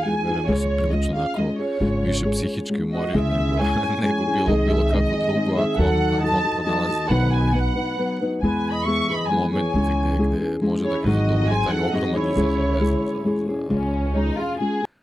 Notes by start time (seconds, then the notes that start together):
0.03 G#3 D#4 F4 G#4 G#5
0.28 D#4 F4 G#4
0.47 C#2 C#3 G#3 C#4 F4 G#4 C#5
0.91 G#3 C#4 F4 G#4 D#5
1.14 C#4 F4 G#4 F5
1.36 G#3 C#4 F4 G#4 D#5
1.57 C#4 F4 G#4 C#5
1.80 G#1 C#3 G#3 C#4 F4 G#4
2.25 G#3 C#4 F4 G#4
2.69 G#3 C#4 F4 G#4
2.92 F#4 D#5
3.13 C#2 C#3 G#3 C#4 E4 G#4 E5
3.58 G#3 C#4 E4 G#4 C#5 G#5
4.02 G#3 C#4 E4 G#4 C#5 G#5
4.27 C#4 E4 G#4
4.46 C2 C3 D#3 G#3 C4 D#4 G#4 D#5
4.68 G#4 E5
4.88 G#4 D#5
4.93 G#3 C4 D#4 G#4
5.35 G#3 C4 D#4 G#4
5.55 C4 D#4 G#4 E5
5.60 G#3
5.76 D#2 D#3 F#3 D#4 F#4 A4 F#5
6.20 F#3 D#4 D#5 A5
6.24 F#4 A4
6.44 D#4 F#4 A4
6.63 F#3 D#4 F#4 A4 D#5 A5
6.88 D#4 F#4 A4
7.08 B1 B2 D#3 F#3 B3 D#4 B4 F#5
7.31 B4 G#5
7.53 F#3 B3 D#4 B4 F#5
7.76 F#3 B3 D#4 B4
7.98 F#3 B3 D#4 B4
8.21 F#3 B3 D#4 B4
8.42 E2 E3 G#3 B3 E4 G#4 B4 G#5
8.71 D#5 B5
8.84 G#3 B3 E4 G#4 E5 C#6
9.10 B3 E4 G#4 B5
9.15 D#5
9.27 G#3 B3 B4 G#5
9.32 E4 G#4
9.51 E4 G#4 C#5 G#5
9.55 B3
9.74 C#2 C#3 G#3 C#4 E4 G#4
10.18 G#3 C#4 E4 G#4
10.40 C#4 E4 G#4
10.62 G#3 C#4 E4 G#4
10.84 C#4 E4 G#4 C#5
11.04 G#1 G#2 D#3 F#3 C4 D#4 F#4 G#4 D#5
11.48 F#3 C4 D#4 G#4 C5 G#5
11.71 F#3 C4 D#4 G#4 A4 F#5
11.93 F#3 C4 D#4 F#4 G#4 D#5
12.15 F#3 C4 D#4 E4 G#4 C#5
12.36 C#2 C#3 G#3 C#4 E4 G#4
12.80 G#3 C#4 E4 G#4
13.25 G#3 C#4 E4 G#4
13.49 C#4 E4 G#4
13.69 C#2 C#3 G#3 C#4 F4 G#4
14.15 G#3 C#4 D#4 F4 G#4
14.38 C#4 F4 G#4
14.59 G#3 C#4 F4 G#4